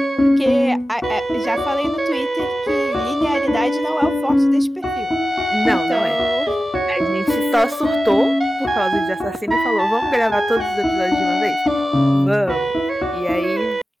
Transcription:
Already playing: soprano saxophone C#5
0.18 grand piano C#4
0.46 grand piano B3
1.02 grand piano F#4, soprano saxophone B4
1.30 grand piano E4
1.45 soprano saxophone C#5
1.57 grand piano F#4, soprano saxophone D5
1.84 grand piano E4
1.98 soprano saxophone C#5
2.13 soprano saxophone B4
2.39 grand piano F#4
2.66 grand piano G#4, soprano saxophone C#5
2.92 grand piano F#4, soprano saxophone D5
3.21 grand piano E4
3.34 soprano saxophone C#5
3.47 grand piano D4, soprano saxophone B4
4.02 grand piano D4
4.30 grand piano C#4
4.83 grand piano F#4, soprano saxophone F#5
5.11 grand piano E4
5.38 grand piano F#4
5.65 grand piano E4
5.92 soprano saxophone E5
6.19 grand piano F#4
6.47 grand piano G#4, soprano saxophone D5
6.74 grand piano F#4, soprano saxophone C#5
7.00 grand piano E4
7.28 grand piano D4, soprano saxophone B4
7.57 soprano saxophone C#5
7.72 soprano saxophone D5
7.83 grand piano D4, soprano saxophone E5
8.10 grand piano C#4
8.40 soprano saxophone F#5
8.65 grand piano F#4, soprano saxophone G#5
8.93 grand piano E4
9.20 grand piano F#4
9.48 grand piano E4, soprano saxophone B5
9.79 soprano saxophone A5
10.02 grand piano F#4
10.30 grand piano G#4, soprano saxophone G#5
10.57 grand piano F#4, soprano saxophone F#5
10.84 grand piano E4
11.12 grand piano D4
11.66 grand piano D4, soprano saxophone D5
11.93 grand piano C#3
12.47 grand piano F#4, soprano saxophone B4
12.75 grand piano E4
12.89 soprano saxophone C#5
13.01 grand piano F#4, soprano saxophone D5
13.29 grand piano E4
13.43 soprano saxophone C#5
13.57 soprano saxophone B4

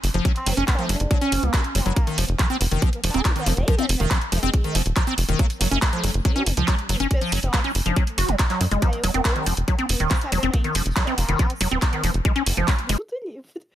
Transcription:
0.04 analog synth bass F#1, open hi-hat
0.14 analog synth bass F#1, acid bass F3, closed hi-hat
0.25 acid bass F#3, kick, closed hi-hat
0.36 closed hi-hat
0.46 analog synth bass F#1, acid bass F#3, open hi-hat
0.57 analog synth bass F#1, acid bass C#4, closed hi-hat
0.68 kick, clap, closed hi-hat
0.79 acid bass F3, closed hi-hat
0.89 analog synth bass F#1, acid bass F#3, open hi-hat
1.00 analog synth bass F#1, closed hi-hat
1.11 acid bass F#3, kick, closed hi-hat
1.21 acid bass C#4, closed hi-hat
1.32 analog synth bass F#1, open hi-hat
1.43 analog synth bass C#2, acid bass A#3, closed hi-hat
1.54 acid bass F#4, kick, clap, closed hi-hat
1.64 closed hi-hat
1.75 analog synth bass F#1, acid bass F#3, open hi-hat
1.86 analog synth bass F#1, acid bass F#3, closed hi-hat
1.96 kick, closed hi-hat
2.07 acid bass D#3, closed hi-hat
2.18 analog synth bass F1, acid bass F3, open hi-hat
2.29 analog synth bass F1, closed hi-hat
2.39 acid bass F3, kick, clap, closed hi-hat
2.50 acid bass C4, closed hi-hat
2.61 analog synth bass F1, open hi-hat
2.71 analog synth bass F1, acid bass D#3, closed hi-hat
2.82 acid bass F3, kick, closed hi-hat
2.93 closed hi-hat
3.04 analog synth bass F1, acid bass F3, open hi-hat
3.14 analog synth bass D#1, acid bass C4, closed hi-hat
3.25 kick, clap, closed hi-hat
3.36 acid bass D#3, closed hi-hat
3.46 analog synth bass F1, acid bass F3, open hi-hat
3.57 analog synth bass F1, closed hi-hat
3.68 acid bass F3, kick, closed hi-hat
3.79 acid bass C4, closed hi-hat
3.89 analog synth bass F1, open hi-hat
4.00 analog synth bass F1, acid bass D#3, closed hi-hat
4.11 acid bass F3, kick, clap, closed hi-hat
4.21 closed hi-hat
4.32 analog synth bass F1, acid bass F3, open hi-hat
4.43 analog synth bass F1, acid bass C4, closed hi-hat
4.54 kick, closed hi-hat
4.64 acid bass D#3, closed hi-hat
4.75 analog synth bass F1, acid bass F3, open hi-hat
4.86 analog synth bass D#1, closed hi-hat
4.96 acid bass F3, kick, clap, closed hi-hat
5.07 acid bass C4, closed hi-hat
5.18 analog synth bass F1, open hi-hat
5.29 analog synth bass F1, acid bass D#3, closed hi-hat
5.39 acid bass F#3, kick, closed hi-hat
5.50 closed hi-hat
5.61 analog synth bass F#1, acid bass F#3, open hi-hat
5.71 analog synth bass F#1, acid bass C#4, closed hi-hat
5.82 kick, clap, closed hi-hat
5.93 acid bass F3, closed hi-hat
6.04 analog synth bass F#1, acid bass F#3, open hi-hat
6.14 analog synth bass F#1, closed hi-hat
6.25 acid bass F#3, kick, closed hi-hat
6.36 acid bass C#4, closed hi-hat
6.46 analog synth bass F#1, open hi-hat
6.57 analog synth bass C#2, acid bass F3, closed hi-hat
6.68 acid bass F#3, kick, clap, closed hi-hat
6.79 closed hi-hat
6.89 analog synth bass F#1, acid bass F#3, open hi-hat
7.00 analog synth bass F#1, acid bass C#4, closed hi-hat
7.11 kick, closed hi-hat
7.21 acid bass F3, closed hi-hat
7.32 analog synth bass F#1, acid bass F#3, open hi-hat
7.43 analog synth bass F#1, closed hi-hat
7.54 acid bass F#3, kick, clap, closed hi-hat
7.64 acid bass C#4, closed hi-hat
7.75 analog synth bass F#1, open hi-hat
7.86 analog synth bass F#1, acid bass F3, closed hi-hat
7.96 acid bass F#3, kick, closed hi-hat
8.07 closed hi-hat
8.18 analog synth bass F#1, acid bass F#4, open hi-hat
8.29 analog synth bass F#1, acid bass F#3, closed hi-hat
8.39 kick, clap, closed hi-hat
8.50 acid bass F#3, clap, closed hi-hat
8.61 analog synth bass F#2, acid bass F#3, open hi-hat
8.71 analog synth bass F#1, acid bass G#3, closed hi-hat
8.82 acid bass F3, kick, closed hi-hat
8.93 closed hi-hat
9.04 analog synth bass F1, acid bass F#3, open hi-hat
9.14 analog synth bass F1, acid bass C4, closed hi-hat
9.25 kick, clap, closed hi-hat
9.36 acid bass D#3, closed hi-hat
9.46 analog synth bass F1, acid bass F3, open hi-hat
9.57 analog synth bass F1, closed hi-hat
9.68 acid bass F#3, kick, closed hi-hat
9.79 acid bass C4, closed hi-hat
9.89 analog synth bass F1, open hi-hat
10.00 analog synth bass D#1, acid bass D#3, closed hi-hat
10.11 acid bass F3, kick, clap, closed hi-hat
10.21 closed hi-hat
10.32 analog synth bass F1, acid bass F#3, open hi-hat
10.43 analog synth bass F1, acid bass C4, closed hi-hat
10.54 kick, closed hi-hat
10.64 acid bass D#3, closed hi-hat
10.75 analog synth bass F1, acid bass F3, open hi-hat
10.86 analog synth bass F1, closed hi-hat
10.96 acid bass F#3, kick, clap, closed hi-hat
11.07 acid bass C4, closed hi-hat
11.18 analog synth bass F1, open hi-hat
11.29 analog synth bass F1, acid bass D#3, closed hi-hat
11.39 acid bass F3, kick, closed hi-hat
11.50 closed hi-hat
11.61 analog synth bass F1, acid bass F#3, open hi-hat
11.71 analog synth bass D#1, acid bass C4, closed hi-hat
11.82 kick, clap, closed hi-hat
11.93 acid bass D#3, closed hi-hat
12.04 analog synth bass F1, acid bass F3, open hi-hat
12.14 analog synth bass F1, closed hi-hat
12.25 acid bass G#3, kick, closed hi-hat
12.36 acid bass C#4, closed hi-hat
12.46 analog synth bass F#1, open hi-hat
12.57 analog synth bass F#1, acid bass F3, closed hi-hat
12.68 acid bass F#3, kick, clap, closed hi-hat
12.79 closed hi-hat
12.89 analog synth bass F#1, acid bass G#3, open hi-hat

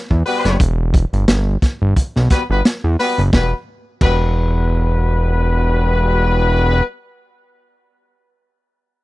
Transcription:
0.10 analog synth bass E2, kick
0.25 horn section G3 B3 F#4 B4, open hi-hat
0.45 analog synth bass F#1, snare, closed hi-hat
0.60 analog synth bass E1, kick, closed hi-hat
0.94 kick, closed hi-hat
1.13 analog synth bass G1, closed hi-hat
1.28 analog synth bass G1, snare, closed hi-hat
1.62 kick, snare, closed hi-hat
1.82 analog synth bass G1
1.96 analog synth bass B1, kick, closed hi-hat
2.16 analog synth bass B1, snare
2.30 horn section G3 B3 F#4 B4, kick, snare, closed hi-hat
2.50 analog synth bass G1, horn section G3 B3 F#4 B4
2.65 snare, closed hi-hat
2.84 analog synth bass E2
2.99 horn section G3 B3 F#4 B4, snare, open hi-hat
3.18 analog synth bass F#1, closed hi-hat
3.33 analog synth bass E1, horn section G3 B3 F#4 B4, kick, snare
4.01 analog synth bass E1, horn section G3 B3 F#4 B4, kick, crash

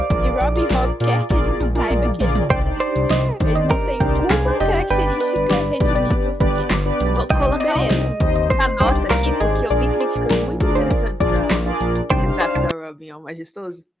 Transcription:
Already playing: clean electric guitar D5
0.10 analog synth bass A#1, analog polysynth F4 G#4 A#4 D5, kick, closed hi-hat
0.40 analog synth bass A#1, closed hi-hat
0.55 analog polysynth F4 G#4 A#4 D5, closed hi-hat
0.70 analog synth bass A#1, snare, closed hi-hat
1.00 analog synth bass A#2, analog polysynth F4 G#4 A#4 D5, closed hi-hat
1.15 closed hi-hat
1.30 analog synth bass A#1, analog polysynth F4 G#4 A#4 D5, kick, closed hi-hat, high tom
1.45 high tom
1.60 analog synth bass A#1, closed hi-hat, mid tom
1.75 analog polysynth F4 G#4 A#4 D5, closed hi-hat, mid tom
1.90 analog synth bass A#1, closed hi-hat, mid tom
2.05 mid tom
2.20 analog synth bass A#1, analog polysynth F4 G#4 A#4 D5, floor tom, open hi-hat
2.35 closed hi-hat, floor tom
2.50 analog synth bass C2, analog polysynth D4 D#4 G4 C5 D5, clean electric guitar C5, synth pluck G5, kick, closed hi-hat
2.65 analog polysynth D4 D#4 G4 C5 D5
2.80 clean electric guitar C5, synth pluck D5, closed hi-hat
2.95 analog synth bass C2, closed hi-hat
3.10 analog synth bass C2, synth pluck D#5, snare, closed hi-hat
3.40 analog synth bass D#2, analog polysynth D4 D#4 G4 C5 D5, kick, closed hi-hat
3.55 synth pluck D#5, closed hi-hat
3.70 clean electric guitar A#4, kick, closed hi-hat
4.00 analog synth bass C2, analog polysynth D4 D#4 G4 C5 D5, synth pluck G5, kick, closed hi-hat
4.15 closed hi-hat
4.30 analog synth bass C2, clean electric guitar G#4, synth pluck F5, snare, clap, closed hi-hat
4.45 analog polysynth D4 D#4 G4 C5 D5
4.60 analog synth bass F1, clean electric guitar G4, synth pluck D#5, closed hi-hat
4.75 closed hi-hat
4.90 analog synth bass G1, analog polysynth B3 D4 G4 B4 D5, clean electric guitar B4, synth pluck G5, closed hi-hat
5.05 analog polysynth B3 D4 G4 B4 D5
5.20 synth pluck B4, closed hi-hat
5.35 analog synth bass G1, closed hi-hat
5.50 analog synth bass G1, synth pluck D5, snare, closed hi-hat
5.80 analog synth bass B1, analog polysynth B3 D4 G4 B4 D5, kick, closed hi-hat
5.95 synth pluck D5, closed hi-hat
6.10 kick, closed hi-hat
6.40 analog synth bass G1, analog polysynth B3 D4 G4 B4 D5, synth pluck B4, kick, closed hi-hat
6.55 closed hi-hat
6.70 analog synth bass G1, snare, clap, closed hi-hat
6.85 analog polysynth B3 D4 G4 B4 D5
7.00 analog synth bass B1, closed hi-hat
7.15 closed hi-hat
7.30 analog synth bass C2, analog polysynth D4 D#4 G4 C5 D5, clean electric guitar D#5, synth pluck G5, kick, closed hi-hat
7.45 analog polysynth C4 D#4 G4 C5
7.60 synth pluck D5, clean electric guitar D#5, closed hi-hat
7.75 analog synth bass C2, closed hi-hat
7.90 analog synth bass C2, synth pluck D#5, snare, closed hi-hat
8.20 analog synth bass D#2, analog polysynth C4 D#4 G4 C5 D#5, kick, closed hi-hat
8.35 synth pluck D#5, closed hi-hat
8.50 clean electric guitar C5, kick, closed hi-hat
8.80 analog synth bass C2, analog polysynth D4 D#4 G4 C5 D5, clean electric guitar C5, synth pluck G5, kick, closed hi-hat
8.95 closed hi-hat
9.10 analog synth bass C2, clean electric guitar A#4, synth pluck F5, snare, clap, closed hi-hat
9.25 analog polysynth D4 D#4 G4 C5 D5
9.40 analog synth bass G#1, clean electric guitar G#4, synth pluck D#5, closed hi-hat
9.55 closed hi-hat
9.70 analog synth bass A#1, analog polysynth D4 F4 G#4 A#4 D5, synth pluck D5, closed hi-hat
9.85 analog polysynth D4 F4 G#4 A#4 D5
10.00 synth pluck C5, closed hi-hat
10.15 analog synth bass A#1, closed hi-hat
10.30 analog synth bass A#1, synth pluck A#4, snare, closed hi-hat
10.60 analog synth bass D2, analog polysynth D4 F4 G#4 A#4 D5, kick, closed hi-hat
10.75 synth pluck C5, closed hi-hat
10.90 kick, closed hi-hat
11.20 analog synth bass A#1, analog polysynth D4 F4 G#4 A#4 D5, synth pluck D5, kick, closed hi-hat
11.36 closed hi-hat
11.50 analog synth bass A#1, snare, clap, closed hi-hat
11.65 analog polysynth D4 F4 G#4 A#4 D5
11.80 analog synth bass A#1, closed hi-hat
11.95 closed hi-hat
12.10 analog synth bass C2, analog polysynth D4 D#4 G4 C5 D5, synth arpeggio sound D4, clean electric guitar C5, synth pluck G5, kick, closed hi-hat
12.25 analog polysynth D4 D#4 G4 C5 F5
12.40 synth arpeggio sound D#4, clean electric guitar C5, synth pluck D5, closed hi-hat
12.55 analog synth bass C2, synth arpeggio sound D4, closed hi-hat

